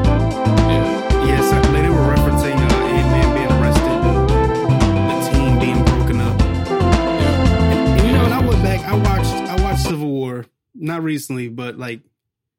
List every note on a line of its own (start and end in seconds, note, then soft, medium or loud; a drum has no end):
0.04 0.27 A1 loud
0.04 0.23 G3 medium
0.04 2.15 A3 medium
0.04 0.18 C4 medium
0.04 3.98 C4 medium
0.04 0.23 D4 loud
0.04 2.12 E4 medium
0.04 0.17 E4 medium
0.04 2.15 G4 medium
0.04 0.17 B4 loud
0.04 2.12 C5 medium
0.04 2.12 G5 loud
0.04 kick loud
0.04 closed hi-hat medium
0.18 0.35 E4 medium
0.18 muted clean electric guitar stroke medium
0.18 closed hi-hat soft
0.31 0.47 C4 medium
0.31 muted clean electric guitar stroke soft
0.31 closed hi-hat medium
0.45 0.56 A2 medium
0.45 0.56 G3 medium
0.45 0.56 C4 medium
0.45 0.56 E4 medium
0.45 0.96 E4 loud
0.45 0.57 B4 medium
0.45 closed hi-hat medium
0.57 0.80 A1 medium
0.57 muted clean electric guitar stroke soft
0.57 kick loud
0.57 snare loud
0.57 clap loud
0.57 clap medium
0.71 0.82 G3 medium
0.71 0.83 C4 medium
0.71 0.84 E4 medium
0.71 0.84 B4 medium
0.71 closed hi-hat soft
0.84 0.98 G3 medium
0.84 0.97 C4 medium
0.84 0.97 E4 medium
0.84 0.96 B4 medium
0.84 open hi-hat medium
0.98 muted clean electric guitar stroke soft
0.98 closed hi-hat soft
1.10 1.36 G4 loud
1.10 kick loud
1.10 clap medium
1.10 closed hi-hat medium
1.24 1.35 C2 medium
1.24 muted clean electric guitar stroke medium
1.24 closed hi-hat soft
1.37 1.55 G3 medium
1.37 1.51 C4 medium
1.37 1.50 E4 medium
1.37 1.95 G4 loud
1.37 1.50 B4 loud
1.37 closed hi-hat medium
1.51 1.62 C2 loud
1.51 muted clean electric guitar stroke soft
1.51 snare soft
1.51 closed hi-hat medium
1.63 1.85 C2 medium
1.63 muted clean electric guitar stroke soft
1.63 kick loud
1.63 snare loud
1.63 clap loud
1.63 clap medium
1.77 muted clean electric guitar stroke soft
1.77 closed hi-hat medium
1.90 2.12 C2 medium
1.90 2.45 D4 loud
1.90 open hi-hat medium
2.03 muted clean electric guitar stroke soft
2.03 closed hi-hat soft
2.16 2.39 D2 loud
2.16 4.00 D3 medium
2.16 2.34 A3 medium
2.16 2.30 D4 medium
2.16 3.98 F4 loud
2.16 4.00 F4 medium
2.16 2.30 F4 medium
2.16 2.29 C5 medium
2.16 3.98 D5 loud
2.16 3.98 A5 loud
2.16 kick loud
2.16 closed hi-hat medium
2.30 muted clean electric guitar stroke medium
2.30 closed hi-hat soft
2.43 muted clean electric guitar stroke soft
2.43 closed hi-hat medium
2.57 2.68 D2 medium
2.57 2.69 A3 medium
2.57 2.69 D4 medium
2.57 2.69 F4 medium
2.57 2.70 C5 medium
2.57 closed hi-hat medium
2.70 2.87 G4 loud
2.70 muted clean electric guitar stroke soft
2.70 kick loud
2.70 snare loud
2.70 clap loud
2.70 clap medium
2.84 2.96 A3 medium
2.84 2.96 D4 medium
2.84 2.97 F4 medium
2.84 2.97 C5 medium
2.84 closed hi-hat soft
2.89 3.09 F4 medium
2.96 3.18 C2 loud
2.96 3.11 A3 medium
2.96 3.11 D4 medium
2.96 3.11 F4 medium
2.96 3.10 C5 medium
2.96 open hi-hat medium
3.07 3.27 E4 medium
3.07 closed hi-hat medium
3.11 muted clean electric guitar stroke soft
3.22 3.42 D4 medium
3.22 kick loud
3.22 clap medium
3.22 closed hi-hat medium
3.37 muted clean electric guitar stroke soft
3.37 closed hi-hat soft
3.44 3.63 C4 medium
3.50 3.71 D2 medium
3.50 3.67 A3 medium
3.50 3.63 D4 loud
3.50 3.63 F4 loud
3.50 3.62 C5 medium
3.50 closed hi-hat medium
3.62 3.81 D4 medium
3.62 muted clean electric guitar stroke soft
3.62 closed hi-hat soft
3.76 3.99 E4 loud
3.76 muted clean electric guitar stroke soft
3.76 kick loud
3.76 snare loud
3.76 clap loud
3.76 clap medium
3.89 4.03 A3 medium
3.89 4.03 D4 medium
3.89 4.04 F4 medium
3.89 4.04 C5 medium
3.89 closed hi-hat soft
3.98 4.13 F4 loud
3.98 open hi-hat medium
4.02 4.46 C2 loud
4.02 6.38 B2 medium
4.02 6.38 C3 medium
4.02 8.48 E3 medium
4.02 4.17 G3 medium
4.02 4.17 C4 medium
4.02 6.36 E4 medium
4.02 4.17 E4 medium
4.02 4.16 B4 medium
4.02 6.37 C5 medium
4.02 6.37 G5 medium
4.14 4.28 G4 loud
4.14 muted clean electric guitar stroke soft
4.14 closed hi-hat soft
4.27 4.47 G3 medium
4.27 4.43 C4 medium
4.27 4.43 E4 medium
4.27 4.33 G#4 medium
4.27 4.42 B4 loud
4.27 kick loud
4.27 closed hi-hat medium
4.31 4.47 A4 loud
4.43 muted clean electric guitar stroke medium
4.43 closed hi-hat soft
4.48 4.67 A4 loud
4.55 muted clean electric guitar stroke soft
4.55 closed hi-hat medium
4.65 4.79 C3 medium
4.65 5.44 E4 medium
4.69 4.81 G3 medium
4.69 4.81 C4 medium
4.69 4.81 E4 medium
4.69 4.82 B4 medium
4.69 closed hi-hat soft
4.81 5.03 G2 medium
4.81 muted clean electric guitar stroke soft
4.81 kick loud
4.81 snare loud
4.81 clap loud
4.81 clap medium
4.96 5.07 G3 medium
4.96 5.07 C4 medium
4.96 5.08 E4 medium
4.96 5.08 B4 medium
4.96 closed hi-hat soft
5.08 5.22 G3 medium
5.08 5.22 C4 medium
5.08 5.22 E4 medium
5.08 5.21 B4 medium
5.08 open hi-hat medium
5.22 muted clean electric guitar stroke soft
5.22 closed hi-hat medium
5.34 kick loud
5.34 clap medium
5.34 closed hi-hat medium
5.48 5.59 B1 medium
5.48 muted clean electric guitar stroke medium
5.48 closed hi-hat soft
5.61 5.78 G3 loud
5.61 5.74 C4 loud
5.61 5.74 E4 loud
5.61 5.73 B4 loud
5.61 closed hi-hat medium
5.74 5.85 C2 medium
5.74 muted clean electric guitar stroke medium
5.74 closed hi-hat soft
5.87 6.09 C2 medium
5.87 muted clean electric guitar stroke soft
5.87 kick loud
5.87 snare loud
5.87 clap medium
5.87 clap loud
6.00 muted clean electric guitar stroke soft
6.00 closed hi-hat medium
6.13 6.39 G1 medium
6.13 open hi-hat medium
6.26 muted clean electric guitar stroke soft
6.26 closed hi-hat soft
6.39 6.62 F1 loud
6.39 8.50 F3 medium
6.39 6.58 C4 medium
6.39 8.48 C4 loud
6.39 6.54 E4 medium
6.39 8.50 A4 medium
6.39 6.53 A4 medium
6.39 8.48 A4 medium
6.39 6.53 C5 medium
6.39 8.48 F5 loud
6.39 kick loud
6.39 closed hi-hat medium
6.54 muted clean electric guitar stroke medium
6.54 closed hi-hat soft
6.65 muted clean electric guitar stroke soft
6.65 closed hi-hat medium
6.70 6.84 G4 loud
6.80 6.91 F1 loud
6.80 6.92 C4 medium
6.80 6.92 E4 medium
6.80 6.97 F4 loud
6.80 6.92 A4 medium
6.80 6.93 C5 medium
6.80 closed hi-hat soft
6.93 7.23 E4 loud
6.93 muted clean electric guitar stroke soft
6.93 kick loud
6.93 snare loud
6.93 clap medium
7.07 7.18 C4 medium
7.07 7.19 E4 medium
7.07 7.19 A4 medium
7.07 7.20 C5 medium
7.07 closed hi-hat soft
7.19 7.42 F1 loud
7.19 7.34 C4 medium
7.19 7.37 D4 loud
7.19 7.34 E4 medium
7.19 7.33 A4 medium
7.19 7.33 C5 medium
7.19 open hi-hat medium
7.33 7.47 C4 medium
7.33 muted clean electric guitar stroke soft
7.33 closed hi-hat medium
7.45 7.57 F2 loud
7.45 8.22 A3 medium
7.45 kick loud
7.45 clap medium
7.45 closed hi-hat loud
7.60 7.70 E2 medium
7.60 muted clean electric guitar stroke medium
7.60 closed hi-hat medium
7.72 7.90 C4 loud
7.72 7.86 E4 loud
7.72 7.86 A4 loud
7.72 7.85 C5 loud
7.72 closed hi-hat medium
7.86 7.97 C2 medium
7.86 muted clean electric guitar stroke soft
7.86 snare soft
7.86 closed hi-hat soft
7.99 muted clean electric guitar stroke medium
7.99 kick loud
7.99 clap loud
7.99 high tom medium
8.13 8.23 F2 loud
8.13 8.24 C4 medium
8.13 8.25 E4 medium
8.13 8.26 A4 medium
8.13 8.26 C5 medium
8.13 mid tom medium
8.25 8.40 C4 medium
8.25 8.40 E4 medium
8.25 8.40 A4 medium
8.25 8.39 C5 medium
8.25 mid tom medium
8.39 8.50 G1 loud
8.39 muted clean electric guitar stroke soft
8.39 floor tom medium
8.52 8.74 A1 medium
8.52 8.70 G3 medium
8.52 8.66 C4 medium
8.52 8.66 E4 medium
8.52 9.91 G4 medium
8.52 8.65 B4 medium
8.52 9.91 G5 medium
8.52 kick medium
8.52 closed hi-hat medium
8.67 muted clean electric guitar stroke soft
8.67 closed hi-hat soft
8.78 muted clean electric guitar stroke soft
8.78 closed hi-hat medium
8.92 9.03 A2 medium
8.92 9.04 G3 soft
8.92 9.04 C4 medium
8.92 9.05 E4 medium
8.92 9.05 B4 medium
8.92 closed hi-hat soft
9.05 9.27 A1 medium
9.05 muted clean electric guitar stroke soft
9.05 kick medium
9.05 clap medium
9.05 closed hi-hat medium
9.19 9.30 G3 soft
9.19 9.31 C4 medium
9.19 9.32 E4 medium
9.19 9.32 B4 medium
9.19 closed hi-hat soft
9.32 9.46 G3 medium
9.32 9.45 C4 medium
9.32 9.45 E4 medium
9.32 9.44 B4 medium
9.32 closed hi-hat medium
9.46 muted clean electric guitar stroke soft
9.46 closed hi-hat soft
9.58 kick loud
9.58 clap medium
9.58 closed hi-hat medium
9.72 9.82 C2 medium
9.72 muted clean electric guitar stroke soft
9.72 closed hi-hat soft
9.85 9.91 G3 medium
9.85 9.91 C4 medium
9.85 9.91 E4 medium
9.85 9.91 B4 medium
9.85 closed hi-hat soft